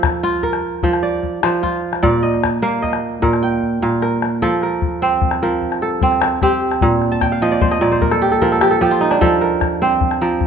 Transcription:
Already playing: F3 A4 A#4
0.03 calabash thump, calabash click
0.23 F4
0.43 A#4, calabash thump
0.53 calabash click
0.83 F3, calabash thump
0.93 calabash click
1.03 D5
1.23 calabash thump
1.43 F3 C5, calabash click
1.63 F4, calabash thump
1.93 calabash click
2.03 A#2 D5, calabash thump
2.23 D#5, calabash click
2.34 calabash click
2.44 calabash thump, calabash click
2.62 A#3 F5
2.82 D#5, calabash thump, calabash click
2.93 calabash click
3.22 A#2 A#4, calabash thump
3.33 calabash click
3.43 G5
3.62 calabash thump
3.82 A#2 F5, calabash thump
4.02 A#4, calabash click
4.22 calabash click
4.42 F3 A4, calabash thump
4.62 A#4, calabash click
4.82 calabash thump
5.02 C4 C5
5.22 calabash thump
5.31 calabash click
5.43 F3 A#4
5.62 calabash thump
5.72 calabash click
5.82 A4
6.01 C4, calabash thump
6.12 calabash click
6.22 calabash click
6.32 calabash click
6.42 C4 G4, calabash thump, calabash click
6.72 calabash click
6.81 A#2, calabash thump
7.02 calabash click
7.12 A5
7.21 G5, calabash thump, calabash click
7.32 F5
7.42 F3 D#5
7.52 D5
7.61 C5, calabash thump
7.71 D#5, calabash click
7.81 A#2 D5
7.92 C5
8.01 A#4, calabash thump
8.12 A4, calabash click
8.22 G4
8.32 A4
8.41 F3 A#4, calabash thump
8.51 A4, calabash click
8.61 G4, calabash click
8.71 A4, calabash click
8.81 F3 G4, calabash thump, calabash click
8.91 F4
9.01 D#4
9.11 D4, calabash click
9.21 F3 A4, calabash thump
9.41 A#4, calabash click
9.61 calabash thump, calabash click
9.82 C4 C5
10.01 calabash thump
10.11 calabash click
10.21 F3 A#4
10.41 calabash thump

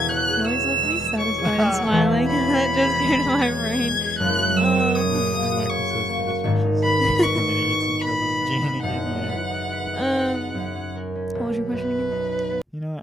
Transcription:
Already playing: E1 E2 G#3 G#4 E5 G#6
0.09 C#5 F#6
0.28 G#4
0.45 C#5 E6
0.64 G#4
0.82 G#3
1.01 G#4
1.19 C#5 C#6
1.38 G#4
1.56 G#3
1.74 G#4
1.91 E1 E2
2.11 G#4
2.27 C#5 B5
2.47 G#4
2.65 C#5
2.84 G#4
3.04 G#3
3.25 G#4
3.42 C#5 G#6
3.64 G#4
3.83 G#3
4.01 G#4
4.18 F#1 F#2 F#6
4.38 F#4
4.57 A#4 E6
4.76 F#4
4.96 C#5 D#6
5.14 F#4
5.33 A#3
5.52 F#4
5.70 C#5 C#6
5.90 F#4
6.09 A#3
6.27 F#4
6.44 G#1 G#2
6.64 D#4
6.84 B4 B5
7.03 D#4
7.23 B4 C#6
7.42 D#4
7.61 B3
7.81 D#4
8.01 B4 B5
8.21 D#4
8.41 B3
8.62 D#4
8.83 F#1 F#2 F#5
9.05 D#4
9.29 B4
9.50 D#4
9.72 B4
9.92 D#4
10.13 B3
10.33 D#4
10.55 F#2
10.76 C#4
10.96 A#4
11.15 C#4
11.35 B1
11.72 F#2 B4
12.11 D#4
12.51 B3

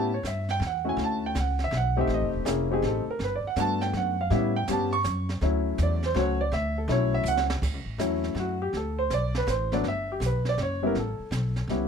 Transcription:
Already playing: A2 A5
0.14 C#5
0.23 G2 E5, snare, hi-hat pedal
0.49 G5, snare
0.60 E2, snare
0.66 F#5
0.85 A3 C#4 E4 F#4
0.89 G#5
0.97 D2, brush sweep, snare
1.04 A5
1.26 G5
1.35 C#2, snare, hi-hat pedal
1.40 F#5
1.59 snare
1.64 E5
1.71 B1, snare
1.77 F#5
1.97 A3 C4 D#4 G4
2.01 E5
2.07 A1, brush sweep, snare
2.14 D#5
2.21 F1
2.33 D#1
2.45 F1 A#3 C#4 E4 G#4, snare, hi-hat pedal
2.70 A3 C4 D#4 G4 G#4
2.82 A1, snare
2.87 A4
3.06 muted upright bass stroke
3.10 A#4
3.19 G1, brush sweep, snare
3.24 B4
3.35 D5
3.44 F#5, muted upright bass stroke
3.56 G2 A3 B3 D4 F#4 A5, snare, hi-hat pedal
3.81 G5, snare
3.93 F#2 F#5, snare
4.21 F5
4.30 A2 G3 B3 C#4 E4, brush sweep, snare
4.35 E5
4.56 G5
4.68 G2 G3 B3 C#4 G4 A5, snare, hi-hat pedal
4.93 C#6
5.04 F#2, snare, hi-hat pedal
5.29 snare
5.41 D2 F#3 A3 C#4 E4, brush sweep, snare
5.78 E2, snare, hi-hat pedal
5.83 D5
6.03 C5, snare
6.14 C#2 F#3 A3 C#4 F#4, snare
6.19 C#5
6.41 D5
6.52 D2 E5, brush sweep, snare
6.78 A4
6.88 B1 F#3 A3 C#4 E4, snare
6.92 C#5
7.14 E5
7.24 C#2, hi-hat pedal
7.28 F#5
7.37 snare
7.50 snare
7.62 D2, brush sweep, kick, snare, crash
7.73 C#2
7.85 A1
7.98 E2 F#3 A3 C#4 E4, snare, hi-hat pedal
8.24 snare
8.35 F#2, snare
8.39 F#4
8.62 G4
8.73 D2, brush sweep, snare
8.77 A4
8.99 C5
9.10 B1 D5, snare, hi-hat pedal
9.35 B4, snare
9.47 A1 C5, snare, hi-hat pedal
9.72 F#3 A3 B3 D4 D5, snare
9.84 G1, brush sweep, snare
9.88 E5
10.12 G4
10.20 B1, snare, hi-hat pedal
10.26 B4
10.45 D5, snare
10.58 F#1, snare
10.63 C#5
10.82 G3 B3 C#4 E4
10.87 A#4
10.95 A1, brush sweep, snare
10.99 A4
11.19 muted upright bass stroke
11.31 B1, snare, hi-hat pedal
11.56 snare
11.68 C#2 G3 B3 C#4 E4, snare

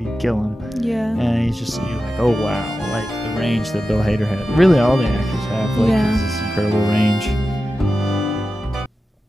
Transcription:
0.04 C2 C3 G3 C4 D#4 G4
0.60 D#2 G3 C4 D#4 G4
1.14 F2 F3 C4 F4 A4
1.68 C2 F3 A3 C4 F4 A4 D5
1.99 C4 D#5
2.25 A#1 A#2 D3 F3 A#3 D4 G#4 D5
2.54 D4 F5
2.80 A#1 F3 A#3 D4 F4 G#4 G#5
3.09 F3 A#3 D4 G#4 F5
3.35 D#2 D#3 G3 A#3 D#4 G4 D#5
3.91 C2 G3 A#3 D#4 G4
4.21 A#3 D5
4.47 A#1 A#2 D3 F3 A#3 D4 G4 D5 G5 A#5
5.04 B1 F3 A#3 D4 G4
5.33 G3 C5
5.59 C2 C3 G3 C4 E4 G4 C6
5.64 E5
5.88 E4 G5
6.15 E2 G3 C4 E4 G4
6.70 F2 F3 G#3 C4 F4 G4 F5
7.23 C2 G#3 C4 F4 G4
7.78 G2 D3 F3 B3 D4 G4
7.82 B3 D5 B5
8.34 G1 F3 B3 D4 G4
8.63 B1
8.73 B3 D5

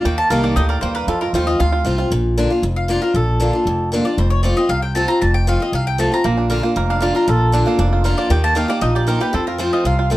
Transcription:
0.05 D#2 D#3 A#3 G5
0.18 A5
0.30 C2 D#3 A#3 D#4 G4 A#4 F5
0.43 A#3 D5
0.56 D2 A2 G4 D#5
0.69 A#4 D5
0.81 D#2 G2 A#3 C5
0.95 A#4 B4
1.07 F2 F4 A4
1.21 F4 A#4
1.33 D#2 F3 A3 C4 F4 C5
1.47 C4 F4 D#5
1.60 D2 C3 F4 F5
1.72 F4
1.85 C2 F3 A3 C4 F4
1.98 C4 F4
2.10 A#1 A#2
2.38 D3 A#3 D4 F4
2.50 D4 F4
2.63 F1 F2
2.76 F5
2.88 D3 A#3 D4 F4 D5
3.02 D4 F4 A#4
3.14 A#1 A#2 A4
3.40 D3 A#3 D4 F4
3.53 D4 F4
3.66 F1 F2
3.92 D3 A#3 D4 F4
4.05 D4 F4 D5
4.18 F1 F2 C5
4.30 C#5
4.43 F3 A3 C4 F4 D5
4.57 C4 F4 D#5
4.69 C2 C3 F5
4.82 G5
4.95 F3 A3 C4 F4 A5
5.08 C4 F4 A#5
5.21 F1 F2 A5
5.34 G5
5.47 F3 A3 C4 F4 F5
5.60 C4 F4 D#5
5.72 C2 C3 F5
5.87 G5
5.98 F3 A3 C4 F4 A5
6.12 C4 F4 A#5
6.24 A#1 A#2 A#3
6.38 D4
6.50 D3 A#3 D4 F4 A#4
6.63 A#3 D4 F4
6.76 F1 F2 A#4
6.90 D4 F5
7.01 D3 A#3 D4 F4 D5
7.15 D4 F4 A#4
7.28 A#1 A#2 F4 A4
7.52 D3 A#3 D4 F4
7.66 A#3 D4 F4
7.79 F1 F2 D4
7.93 F4
8.04 D3 A#3 D4 F4 A#4
8.18 F4 D5
8.30 D#2 D#3 G4 G5
8.44 A#3 A5
8.55 D#3 A#3 D#4 G4 F5
8.68 A#3 D#4 G4 D5
8.81 A#1 A#2 D#4 D#5
8.95 G4 D5
9.07 D#3 A#3 D#4 G4 A#4 C5
9.20 D#4 G4 B4
9.33 F2 C4 A4
9.47 F4 A#4
9.58 F3 A3 C4 F4 C5
9.73 F4 D#5
9.84 C2 C3 F4 F5
9.99 F4
10.10 F3 A3 C4 F4

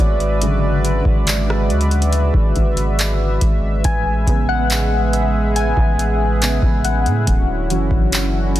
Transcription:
Already playing: B4
0.00 G#1 G#3 F#4 D5 E5
0.20 closed hi-hat
0.42 C#3 D3 F#3 G#3, closed hi-hat
0.85 closed hi-hat
1.05 G#1, kick
1.27 clap, closed hi-hat
1.50 cross-stick
1.70 D2, closed hi-hat
1.81 closed hi-hat
1.91 closed hi-hat
2.02 closed hi-hat
2.13 closed hi-hat
2.34 G#1, kick
2.56 G#1, kick, closed hi-hat
2.77 closed hi-hat
2.99 clap, closed hi-hat
3.41 G#1, kick, closed hi-hat
3.84 A1 G#3 G#4 G#5, kick, closed hi-hat
4.27 A1 C#3 G#3 B3, kick, closed hi-hat
4.49 F#5
4.70 clap, closed hi-hat
5.13 E5, closed hi-hat
5.56 G#5, closed hi-hat
5.77 A1, kick
5.99 closed hi-hat
6.42 C#3 G#3 B3, clap, closed hi-hat
6.62 A1, kick
6.85 F#5, closed hi-hat
7.06 A2, closed hi-hat
7.27 D1 D3 C#4 E4 F#4, kick, closed hi-hat
7.70 F#1 E3 F#3 C#4, closed hi-hat
7.91 F#1, kick
8.12 clap, closed hi-hat
8.56 closed hi-hat

